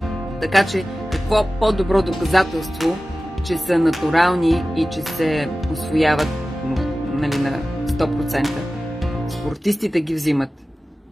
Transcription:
0.00 F1 F2 C3 F3 A3 C4 F4, kick
0.27 F3 A3 C4 F4
0.43 G1
0.55 F2 C3 F3 A3 C4 F4, clap
0.83 F3 A3 C4 F4
0.98 F3 A3 C4 F4
1.13 F1, kick, clap
1.26 F3 A3 C4 F4
1.67 F2 C3 F3 A3 C4 F4
1.95 A#1 F3 A3 C4 F4
2.09 F3 A3 C4 F4, snare
2.23 D#2 D#3 A#3 D#4 G4, kick, crash
2.37 A#3 D#4 G4
2.52 D#3 A#3 D#4
2.56 G4
2.68 D#2
2.81 D#3 A#3 D#4 G4, clap
2.96 A#3 D#4 G4
3.09 D#2 D#3 A#3 D#4
3.14 G4
3.23 D#4 G4
3.27 A#3
3.38 D#2, kick
3.52 A#3 D#4 G4
3.65 D#3 A#3 D#4 G4
3.80 A#3 D#4 G4
3.94 D#3 A#3 D#4 G4, clap
4.22 D#3 A#3 D#4 G4
4.50 F2 C3 F3 A3 C4 F4, kick
4.65 F3 A3 C4 F4
4.79 F3 A3 C4 F4
4.93 F2
5.07 F2 C3 F3 A3 C4 F4, clap
5.21 F3 A3 C4 F4
5.34 F2 F3 A3 C4 F4
5.48 F3 A3 C4 F4
5.63 F2, kick
5.78 F3 A3 C4 F4
5.91 F3 A3 C4 F4
6.06 F3 A3 C4 F4
6.20 C2 F2 C3 F3 A3 C4 F4, clap
6.48 F1 F3 A3 C4 F4
6.76 A#1 A#2 F3 A#3 D4 F4, kick
6.91 A#3 D4 F4
7.04 F3 A#3 D4 F4
7.18 A#1
7.32 A#2 F3 A#3 D4 F4, clap
7.60 A#1 F3 A#3 D4 F4
7.74 A#3 D4 F4
7.89 A#1, kick
8.02 A#3 D4 F4
8.16 F3 A#3 D4 F4
8.32 A#3 D4 F4
8.45 A#2 F3 A#3 D4 F4, clap
8.73 F3 A#3 D4 F4
9.01 A#1 A#2 F3 A#3 D4 F4, kick
9.15 A#3 D4 F4
9.30 F3 A#3 D4 F4, tambourine
9.45 A#1

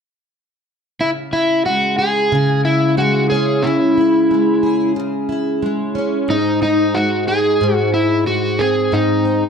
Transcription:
1.00 C#3 E4
1.33 E4
1.66 G#3 F#4
1.99 G#4
2.32 C#3
2.65 E4
2.97 G#3 F#4
3.30 C#4 G#4
3.63 C#3 E4
3.98 E4
4.31 G#3
4.63 G#4
4.96 C#3
5.29 E4
5.62 G#3
5.95 C#4
6.28 G#2 D#4
6.62 D#4
6.94 G#3 F#4
7.28 G#4
7.61 G#2
7.74 F#4
7.94 E4
8.26 G#3 F#4
8.59 C4 G#4
8.92 G#2 D#4
9.25 D#4

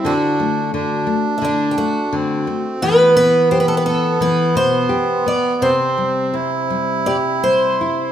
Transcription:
Already playing: C4
0.04 D3 D4 F#4
0.40 A3
0.73 D3 D4
1.07 A3
1.38 D3 E4
1.45 D4
1.71 G4
1.77 A3 F#4
2.13 D3 C4
2.47 A3
2.81 E3 B3 B4
3.17 B3 B4
3.51 G4 C5
3.60 B4
3.68 A4
3.77 B4
3.86 B3 A4
4.21 E3 B4
4.55 B2 C5
4.89 G4
5.26 B3 D5
5.61 C3 C4 C5
5.98 G3
6.33 C4 E4
6.70 G3
7.06 G4 D5
7.43 G3 C5
7.81 E4

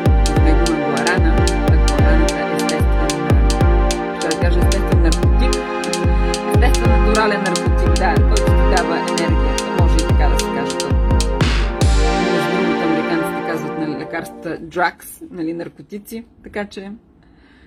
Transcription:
Already playing: F3 A#3 D4 G4
0.06 kick
0.26 closed hi-hat
0.36 kick
0.66 closed hi-hat
0.97 closed hi-hat
1.07 closed hi-hat
1.18 kick
1.38 kick
1.47 closed hi-hat
1.68 kick
1.88 closed hi-hat
1.99 kick
2.29 closed hi-hat
2.59 closed hi-hat
2.69 closed hi-hat
2.80 kick
3.10 closed hi-hat
3.30 kick
3.50 closed hi-hat
3.61 kick
3.91 closed hi-hat
4.21 closed hi-hat
4.31 closed hi-hat
4.42 kick
4.62 kick
4.72 closed hi-hat
4.92 G#3 C4 G#4, kick
5.12 closed hi-hat
5.23 kick
5.53 closed hi-hat
5.84 closed hi-hat
5.93 closed hi-hat
6.04 kick
6.34 closed hi-hat
6.54 kick
6.74 closed hi-hat
6.85 kick
7.15 closed hi-hat
7.46 closed hi-hat
7.56 closed hi-hat
7.66 kick
7.86 kick
7.96 closed hi-hat
8.16 A#4, kick
8.37 closed hi-hat
8.47 kick
8.77 closed hi-hat
9.08 closed hi-hat
9.18 closed hi-hat
9.28 kick
9.58 closed hi-hat
9.79 kick
9.99 closed hi-hat
10.09 kick
10.39 closed hi-hat
10.70 closed hi-hat
10.80 closed hi-hat
10.90 kick
11.11 kick
11.20 closed hi-hat
11.41 F3 A#3 D4 G4, kick, snare
11.81 kick, crash

